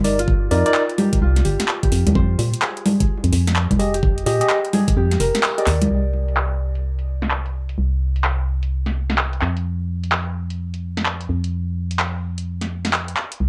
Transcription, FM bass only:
Already playing: G1
0.51 F2
1.22 C2
1.45 G1
1.92 F2
2.07 D#2
2.15 F2
2.39 A#2
3.24 F2
3.33 F2
3.71 F1
4.26 A#2
4.97 F2
5.20 F1
5.67 D#2
5.90 C2
7.78 C2
9.42 F2
11.29 F2
13.40 C2

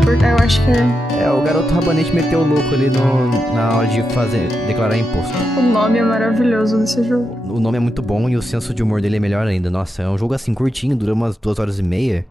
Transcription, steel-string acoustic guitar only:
Already playing: B2 A3 F#4
0.03 D4
0.39 A3
0.74 B2
1.10 D4
1.46 C#4
1.82 F#4
2.19 D4
2.56 F#4
2.94 B2
3.32 D4
3.70 C#4
4.10 F#4
4.50 D4
4.91 F#4
5.30 B2
5.34 F#3 D4
5.40 C#4 F#4

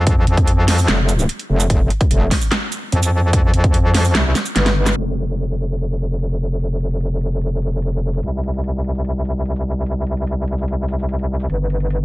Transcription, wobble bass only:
Already playing: F2
0.27 F2
0.88 F1
1.50 F1
1.70 F1
2.11 F1
2.93 F2
3.54 F2
4.15 C2
4.56 G1
4.96 F1
8.23 C2
11.50 G1

